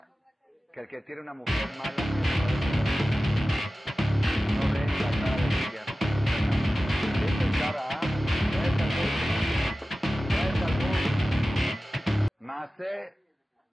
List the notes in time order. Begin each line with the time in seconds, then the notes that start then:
1.47 C#1 C#2 G#2, kick, crash
1.59 muted picked electric bass stroke, muted distorted electric guitar stroke
1.74 crash
1.85 muted distorted electric guitar stroke, muted picked electric bass stroke
1.98 C#1 C#2 G#2, snare, crash
2.23 D#1 D#2 A#2, kick, crash
2.36 C#1 C#2 G#2, kick
2.48 C#1 C#2 G#2, kick, crash
2.61 C#1 C#2 G#2, kick
2.73 C#1 C#2 G#2, kick, crash
2.85 F#1 F#2 C#3, kick
2.98 C#1 C#2 G#2, snare, crash
3.11 C#1 C#2 G#2, kick
3.23 C#1 C#2 G#2, kick, crash
3.36 C#1 C#2 G#2, kick
3.49 C#1 C#2 G#2, kick, crash
3.60 muted picked electric bass stroke, muted distorted electric guitar stroke
3.75 crash
3.86 muted picked electric bass stroke, muted distorted electric guitar stroke
3.99 C#1 C#2 G#2, snare, crash
4.23 D#1 D#2 A#2, kick, crash
4.36 C#1 C#2 G#2, kick
4.49 C#1 C#2 G#2, kick, crash
4.61 C#1 C#2 G#2, kick
4.75 C#1 C#2 G#2, kick, crash
4.87 F#1 F#2 C#3, kick
5.00 C#1 C#2 G#2, snare, crash
5.12 C#1 C#2 G#2, kick
5.25 C#1 C#2 G#2, kick, crash
5.38 C#1 C#2 G#2, kick
5.50 C#1 C#2 G#2, kick, crash
5.62 muted distorted electric guitar stroke, muted picked electric bass stroke
5.76 crash
5.88 muted distorted electric guitar stroke, muted picked electric bass stroke
6.01 C#1 C#2 G#2, snare, crash
6.26 D#1 D#2 A#2, kick, crash
6.38 C#1 C#2 G#2, kick
6.52 C#1 C#2 G#2, kick, crash
6.64 C#1 C#2 G#2, kick
6.75 C#1 C#2 G#2, kick, crash
6.89 F#1 F#2 C#3, kick
7.02 C#1 C#2 G#2, snare, crash
7.14 C#1 C#2 G#2, kick
7.27 C#1 C#2 G#2, kick, crash
7.40 C#1 C#2 G#2, kick
7.52 C#1 C#2 G#2, kick, crash
7.65 muted distorted electric guitar stroke, muted picked electric bass stroke
7.78 crash
7.91 muted distorted electric guitar stroke, muted picked electric bass stroke
8.02 C#1 C#2 G#2, snare, crash
8.27 D#1 D#2 A#2, kick, crash
8.40 C#1 C#2 G#2, kick
8.52 C#1 C#2 G#2, kick, crash
8.64 C#1 C#2 G#2, kick
8.78 C#1 C#2 G#2, kick, crash
8.90 F#1 F#2 C#3
9.02 C#2 C#3 G#3, snare
9.16 E1 E2 B2
9.28 A1 A2 E3, mid tom
9.41 E1 E2 B2, floor tom
9.53 C#1 C#2 G#2, kick, crash
9.66 muted distorted electric guitar stroke, muted picked electric bass stroke
9.79 crash
9.91 muted distorted electric guitar stroke, muted picked electric bass stroke
10.03 C#1 C#2 G#2, snare, crash
10.30 D#1 D#2 A#2, kick, crash
10.42 C#1 C#2 G#2, kick
10.55 C#1 C#2 G#2, kick, crash
10.68 C#1 C#2 G#2, kick
10.80 C#1 C#2 G#2, kick, crash
10.92 F#1 F#2 C#3, kick
11.05 C#1 C#2 G#2, snare, crash
11.18 C#1 C#2 G#2, kick
11.31 C#1 C#2 G#2, kick, crash
11.43 C#1 C#2 G#2, kick
11.56 C#1 C#2 G#2, kick, crash
11.70 muted distorted electric guitar stroke, muted picked electric bass stroke
11.82 crash
11.94 muted distorted electric guitar stroke, muted picked electric bass stroke
12.07 C#1 C#2 G#2, snare, crash